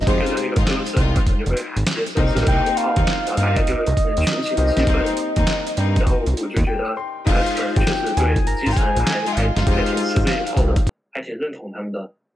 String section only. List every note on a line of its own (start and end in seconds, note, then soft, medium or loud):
0.07 0.29 G#3 loud
0.07 0.29 D#4 medium
0.07 0.29 F4 loud
0.57 0.71 G#3 medium
0.57 0.71 D#4 medium
0.57 0.72 F4 medium
0.97 1.19 G#3 medium
0.97 1.19 D#4 medium
0.97 1.19 F4 medium
2.17 2.39 A#3 medium
2.17 2.39 C4 medium
2.17 2.39 D#4 medium
2.47 2.69 A#3 loud
2.47 2.69 C4 medium
2.47 2.69 D#4 loud
2.97 3.11 A#3 medium
2.97 3.11 C4 medium
2.97 3.11 D#4 medium
3.37 3.59 A#3 medium
3.37 3.59 C4 medium
3.37 3.59 D#4 medium
4.87 5.09 A#3 medium
4.87 5.09 C4 medium
4.87 5.09 D#4 loud
5.36 5.51 A#3 medium
5.36 5.51 C4 medium
5.36 5.51 D#4 medium
5.77 5.98 A#3 medium
5.77 5.99 C4 medium
5.77 5.99 D#4 medium
7.26 7.55 G#3 medium
7.26 7.55 D#4 medium
7.26 7.55 F4 loud
8.66 8.81 G#3 medium
8.66 8.81 D#4 medium
8.66 8.81 F4 medium
9.26 9.41 G#3 medium
9.26 9.41 D#4 medium
9.26 9.41 F4 medium
9.56 9.65 G#3 medium
9.56 9.66 D#4 medium
9.56 9.66 F4 medium
9.67 9.95 G#3 medium
9.67 9.95 D#4 medium
9.67 9.95 F4 loud